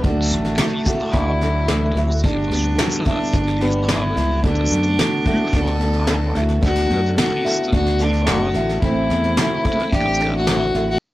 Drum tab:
SD |o-ooo-o-o-o-o-o-|o-o-o-o-ooo-o-o-|o-o-o-o-ooooo-oo|ooo-o-o-ooooo-oo|
BD |o-----o-o-------|o-----o-o-------|o-----o-o-------|o-------o-------|

SD |o-ooo-ooo-o-o-o-|
BD |o-----o-o-------|